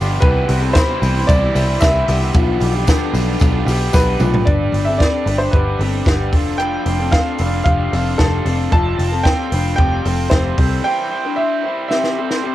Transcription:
Already playing: G1 B2 D3 F3 G3 B3 F4 G4 B4
0.00 D4
0.20 C2 C3 E3 G3 B3 C4 E4 G4 B4, kick, hi-hat pedal, ride
0.48 C2 G3 C4 E4 B4, open hi-hat, tambourine
0.62 C4 A4
0.73 G3 C4 E4 C5 B5, kick, snare, hi-hat pedal, ride, tambourine
0.78 B4
1.02 C2 G3 C4 E4 B4, open hi-hat, tambourine
1.27 C2 C3 E3 G3 C4 E4 B4 D5, kick, hi-hat pedal, ride, tambourine
1.54 C2 G3 C4 E4 B4 C5, open hi-hat, tambourine
1.80 C2 G3 C4 E4 B4 E5, kick, snare, hi-hat pedal, ride, tambourine
2.06 C2 G3 B3 C4 E4 G4 B4, open hi-hat, tambourine
2.33 B1 B2 D3 F3 B3 D4 F4 G4 B4, kick, hi-hat pedal, ride, tambourine
2.60 B1 D4 G4 B4, open hi-hat, tambourine
2.65 B3
2.75 B3 G4
2.87 B3 D4 G4 A4 B4, kick, snare, hi-hat pedal, ride, tambourine
3.14 B1 B3 D4 G4 B4, open hi-hat, tambourine
3.39 B1 B2 F3 B3 D4 G4 B4, kick, hi-hat pedal, ride, tambourine
3.66 B1 B3 D4 G4 B4, open hi-hat, tambourine
3.93 B1 B3 D4 G4 B4, kick, snare, tambourine
4.20 B1 A3 B3 D4 F4 G4 B4, mid tom, tambourine
4.34 floor tom
4.45 G1 G3 D4 G4 B4 D5, kick, closed hi-hat
4.72 G1 G4 B4, open hi-hat
4.77 D4
4.85 C4 A4 E5
4.98 G3 D4 G4 D5, kick, snare, closed hi-hat
5.02 B4
5.25 G1 D4 G4 B4, open hi-hat
5.38 C5
5.51 G1 G3 B3 D4 G4 B4, kick, closed hi-hat
5.79 G1 C4 D4 G4 A4 B4, open hi-hat
6.06 G1 G3 B3 D4 G4 B4, kick, snare, closed hi-hat
6.32 F1 D4 F4 A4, kick, open hi-hat
6.58 F3 A3 D4 F4 A4 B4 G5, closed hi-hat
6.85 F1 D4 F4 A4, open hi-hat
7.00 C4 A4
7.11 A3 D4 F4 A4 F5, kick, snare, closed hi-hat
7.38 F1 D4 F4 A4 B4, open hi-hat
7.43 D4
7.64 F1 F3 A3 D4 F4 G4 A4 F5, kick, closed hi-hat
7.92 F1 C4 D4 F4 A4, open hi-hat
8.18 F1 A3 D4 F4 G4 A4, kick, snare, closed hi-hat
8.45 F1 C4 D4 F4 A4, open hi-hat
8.71 F1 F3 G3 C4 F4 A4 B4 A5, kick, closed hi-hat
8.99 F1 C4 F4 A4, open hi-hat
9.12 C4 A4
9.23 G3 C4 F4 G5, kick, snare, closed hi-hat
9.28 A4
9.52 F1 C4 D4 F4 A4 B4, open hi-hat
9.76 F1 F3 G3 C4 F4 G4 A4 G5, kick, closed hi-hat
10.04 F1 C4 F4 A4, open hi-hat
10.30 F1 G3 C4 F4 G4 A4 C5, kick, snare, closed hi-hat
10.58 C2 G3 C4 E4 A4 C5, kick, open hi-hat
10.84 C3 E3 G3 C4 E4 C5 G5
11.10 G3 C4 E4 C5
11.25 D4 B4
11.36 G3 C4 E4 E5
11.41 C5
11.64 C4 E4 C5
11.68 G3
11.88 C3 E3 G3 C4 G4 E5, snare
11.93 E4 C5
12.04 snare
12.17 G3 C4 E4 A4 C5
12.31 snare
12.43 G3 C4 E4 G4 C5

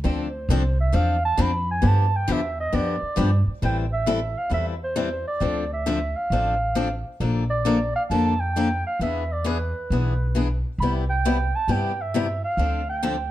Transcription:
0.04 D2 D3 F3 C4 D4 A4
0.08 C5
0.49 C2 D3 F3 C4 D4 A4
0.80 E5
0.92 E2 D3 F3 C4 D4 A4 F5
1.25 A5
1.37 F2 D3 F3 C4 D4 A4 B5
1.71 G#5
1.82 G2 D3 F3 B3 D4 G4
1.87 A5
2.16 G5
2.28 E2 D3 F3 B3 D4 G4
2.32 E5
2.60 D#5
2.72 F2 D3 F3 B3 D4 G4 D5
3.02 muted upright bass stroke
3.16 G2 D3 F3 B3 D4 G4
3.47 muted upright bass stroke
3.62 A1 E3 G3 C4 E4 A4 G5
3.93 E5
4.06 E3 G3 C4 E4 A4
4.38 F5
4.50 E2 E3 G3 C4 E4 A4
4.54 E5
4.84 C5
4.96 E3 G3 C4 E4 A4
5.28 D5
5.40 D2 D3 F3 C4 D4 A4
5.73 E5
5.86 D3 F3 C4 D4 A4
6.16 F5
6.30 A1 D3 F3 C4 D4 A4
6.75 D3 F3 C4 D4 A4
7.20 A#1 D3 F3 A#3 D4 A4
7.50 D5
7.65 D3 F3 A#3 D4 A4
7.96 F5
8.10 F2 D3 F3 A#3 D4 A4 A5
8.40 G5
8.56 D3 F3 A#3 D4 A4
8.87 F5
9.00 E2 E3 B3 D4 G#4 E5
9.32 D5
9.44 E3 B3 D4 G#4 B4
9.90 B1 E3 B3 D4 G#4
10.35 E3 B3 D4 G#4
10.78 C2 C3 G3 B5
10.82 B3 E4 G4
11.10 G5
11.25 C3 G3 B3 E4 G4
11.55 A5
11.68 G2 C3 G3 B3 E4 G4
11.72 G5
12.01 E5
12.14 C3 G3 B3 E4 G4
12.44 F5
12.57 D2 D3 F3 C4 D4 A4
12.89 G5
13.03 D3 F3 C4 D4 A4

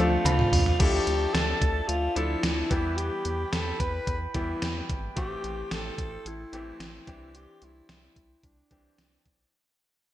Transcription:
Already playing: D2 F3 C4 F4 G4 D5 A5
0.00 A3 C4 D4 A4
0.25 D2 B5, closed hi-hat, mid tom, cowbell
0.39 mid tom
0.52 C#2, floor tom, open hi-hat
0.66 floor tom
0.79 D2 F3 D4 E4 G4 A4 D5 E5 A5, kick, closed hi-hat, crash
1.07 D2, closed hi-hat
1.34 D2 A4, snare, closed hi-hat
1.61 D2, kick, closed hi-hat
1.88 D2 F4, closed hi-hat
2.15 D2 F3 D4 E4 A4, closed hi-hat
2.43 D2, snare, closed hi-hat
2.70 E2 E3 G3 B3 E4 G4 B4 G5 B5, kick, closed hi-hat
2.97 G4, closed hi-hat
3.25 E2, closed hi-hat
3.53 E2 A4, snare, closed hi-hat
3.80 E2 B4, kick, closed hi-hat
4.07 E2, kick, closed hi-hat
4.34 E2 E3 G3 B3 E4 G4, kick, closed hi-hat
4.62 E2, snare, closed hi-hat
4.89 G#1, kick, closed hi-hat
5.16 A1 E3 A3 C4 G4 A4 C6, kick, closed hi-hat
5.44 A1, closed hi-hat
5.71 A1 A4, snare, closed hi-hat
5.98 A1, kick, closed hi-hat
6.25 A1 E4, closed hi-hat
6.53 A1 E3 A3 C4 E4 G4, closed hi-hat
6.80 A1, snare, closed hi-hat
7.07 C2 E3 C4 D4 G4 D5, kick, closed hi-hat
7.35 G4, closed hi-hat
7.62 C2 E4, closed hi-hat
7.89 C2 E4, snare, closed hi-hat
8.16 C2, kick, closed hi-hat
8.43 C2 D4, kick, closed hi-hat
8.71 C2 E3 C4 D4 G4, kick, closed hi-hat
8.98 C2, snare, closed hi-hat
9.25 B1, kick, closed hi-hat

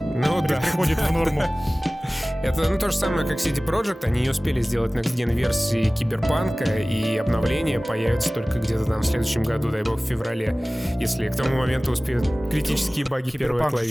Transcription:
Already playing: A1 G3 B3 C4 D4 E5
0.23 G1 G5, snare, closed hi-hat
0.62 A5, closed hi-hat
0.86 F1, kick
1.02 G5, kick, closed hi-hat
1.42 A5, closed hi-hat
1.67 kick
1.82 G5, snare, closed hi-hat
2.08 E1, snare
2.23 F#1 E5, closed hi-hat
2.46 kick
2.62 G1 D5, kick, closed hi-hat
3.03 F3 A3 C4 E4 C5, closed hi-hat
3.44 A1, snare, closed hi-hat
3.84 closed hi-hat
4.06 G1, kick
4.25 closed hi-hat
4.45 kick
4.64 closed hi-hat
5.04 snare, closed hi-hat
5.27 F1, kick, snare
5.43 G#1 D5, kick, closed hi-hat
5.83 A1, kick, closed hi-hat
6.23 G3 B3 C4 D4 E5, kick, closed hi-hat
6.65 G1, snare, closed hi-hat
7.03 D5, snare, closed hi-hat
7.27 F1, kick, snare
7.43 E1 G3 C4 D4 B4 C5, kick, closed hi-hat
7.67 G1
7.83 B4, closed hi-hat
8.06 A1 C5, kick
8.17 E5
8.22 D5, snare, closed hi-hat
8.47 B1, kick, snare
8.64 C2, closed hi-hat
8.87 C#2, kick
8.98 A3 D4
9.03 D2 E4 F4, kick, closed hi-hat
9.07 C5
9.45 closed hi-hat
9.84 C2, cross-stick, closed hi-hat
10.22 C5, closed hi-hat
10.46 B1 D5, kick
10.63 E5, closed hi-hat
10.85 F5, kick
11.03 E5, closed hi-hat
11.26 D5
11.40 A#3 C#4 D#4 G#4, closed hi-hat
11.45 A#1 C5, cross-stick
11.67 C2, kick, cross-stick
11.83 C2, kick, closed hi-hat
12.18 A3 C4
12.23 A1 D4 G4, kick, closed hi-hat
12.27 B4
12.65 closed hi-hat
13.05 G1

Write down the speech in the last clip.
Ну При, да. Приходит в норму. Это ну, то же самое, как CD Projekt, они не успели сделать Next Gen версии Киберпанка, и обновления появятся только где-то там в следующем году, дай бог, в феврале, если к тому моменту успеют критические баги первые отловить.